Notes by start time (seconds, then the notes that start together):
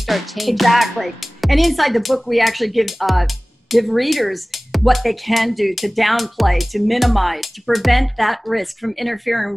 0.10 snare
0.40 closed hi-hat
0.61 snare
0.81 closed hi-hat
1.23 closed hi-hat
1.43 kick
1.64 closed hi-hat
2.05 closed hi-hat
2.47 closed hi-hat
2.88 closed hi-hat
3.09 kick
3.30 closed hi-hat
3.71 closed hi-hat
4.12 closed hi-hat
4.54 closed hi-hat
4.74 kick
4.95 closed hi-hat
5.36 closed hi-hat
5.78 closed hi-hat
6.19 closed hi-hat
6.40 kick
6.61 closed hi-hat
7.02 kick, closed hi-hat
7.43 closed hi-hat
7.75 closed hi-hat
7.85 kick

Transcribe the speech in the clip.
start changing? Exactly. And inside the book we actually give uh, give readers what they can do to downplay, to minimize, to prevent that risk from interfering